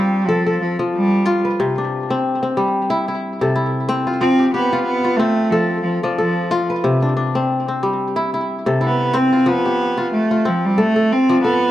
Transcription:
Already playing: kora F3 C4 D4 F4 G4, cello G3
0.26 cello F3, kora A4
0.46 kora A4
0.61 cello F3
0.79 kora F3
0.95 cello G3
1.26 kora F4
1.45 kora B4
1.60 kora C3
1.78 kora D4
2.10 kora C4
2.43 kora C4
2.57 kora G3
2.90 kora E4
3.08 kora E4
3.41 kora C3 A4
3.55 kora E4
3.89 kora C4
4.07 kora F4
4.21 kora F3, cello C4
4.39 kora G4
4.54 cello B3, kora G4
4.73 kora F4
4.84 cello B3
5.04 kora F4
5.17 cello A3, kora C4
5.50 cello F3, kora A4
5.83 cello F3
6.03 kora F3 D5
6.17 cello F3, kora A4
6.51 kora F4
6.70 kora B4
6.84 kora C3
7.02 kora D4
7.17 kora D4
7.35 kora C4
7.68 kora C4
7.83 kora G3
8.16 kora E4
8.34 kora E4
8.66 kora C3 A4
8.81 cello B3, kora E4
9.14 kora C4, cello C4
9.33 kora F4
9.46 kora F3, cello B3
9.65 kora G4
9.97 kora F4
10.13 cello A3
10.31 kora F4
10.45 cello F3, kora C4
10.65 cello G3
10.78 cello A3, kora A4
10.96 kora A4
11.12 cello C4
11.29 kora F3 D5
11.43 cello B3, kora A4

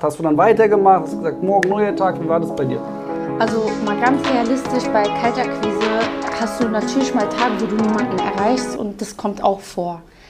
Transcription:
0.34 grand piano C#3, ambient pad C#3 G#3 E4 G#4, synth pluck C#3
0.53 grand piano E3, synth pluck G#3
0.73 grand piano G#3, synth pluck E4
0.93 grand piano C#4
1.12 synth pluck G#3, grand piano E4
1.52 grand piano E3
1.70 synth pluck G#3, grand piano G#3
1.90 grand piano C#3, synth pluck E4
2.10 synth pluck C#3, grand piano E3
2.30 synth pluck G#3, grand piano G#3
2.50 grand piano C#4, synth pluck E4
2.69 grand piano E4
2.89 synth pluck G#3
3.09 grand piano E3
3.28 synth pluck C#3, grand piano G#3
3.48 808-style bass C#2, grand piano E3, synth pluck G#3, ambient pad G#4 C#5 E5 C#6, kick, closed hi-hat, crash
3.67 grand piano G#3, synth pluck C#4, open hi-hat
3.86 grand piano C#4, synth pluck G#4, closed hi-hat
4.06 analog polysynth C#2 G#2 E3, 808-style bass G#2, grand piano E4, closed hi-hat
4.25 synth pluck C#4, grand piano E5, clap, closed hi-hat
4.36 808-style bass C#2
4.46 closed hi-hat
4.65 analog polysynth C#2 G#2 E3, 808-style bass C#2, grand piano G#3, kick, closed hi-hat
4.70 closed hi-hat
4.75 closed hi-hat
4.80 closed hi-hat
4.84 synth pluck C#4, grand piano C#4, closed hi-hat
5.04 grand piano E3, synth pluck G#4, closed hi-hat
5.24 808-style bass C#2, grand piano G#3, synth pluck G#3, kick, open hi-hat
5.44 grand piano C#4, synth pluck C#4, closed hi-hat
5.63 808-style bass C#2, grand piano E4, synth pluck G#4, kick, closed hi-hat
5.83 grand piano E5, clap, closed hi-hat
6.02 808-style bass C#2, synth pluck C#4, kick, clap, closed hi-hat
6.22 grand piano G#3, closed hi-hat
6.27 closed hi-hat
6.32 closed hi-hat
6.37 closed hi-hat
6.41 synth pluck G#3, grand piano C#4, closed hi-hat
6.61 808-style bass G#1, grand piano F#3, synth pluck G#3, ambient pad D#5 F#5 B5, kick, closed hi-hat
6.81 grand piano G#3, synth pluck B3, open hi-hat
7.00 grand piano B3, synth pluck G#4, closed hi-hat
7.20 analog polysynth B1 G#2 D#3, grand piano D#4, closed hi-hat
7.40 synth pluck B3, grand piano F#4, clap, closed hi-hat
7.59 closed hi-hat
7.79 808-style bass G#1, analog polysynth B1 G#2 D#3, grand piano G#3, kick, closed hi-hat
7.84 closed hi-hat
7.89 closed hi-hat
7.94 closed hi-hat
7.99 808-style bass B2, grand piano B3, synth pluck B3, closed hi-hat
8.18 grand piano F#3, synth pluck G#4, closed hi-hat
8.38 808-style bass G#1, synth pluck G#3, grand piano G#3, kick, open hi-hat
8.57 synth pluck B3, grand piano B3, closed hi-hat

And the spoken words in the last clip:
Hast du dann weitergemacht? Hast gesagt, morgen neuer Tag, wie war das bei dir? Also mal ganz realistisch, bei Kaltakquise hast du natürlich mal Tage, wo du niemanden erreichst und das kommt auch vor.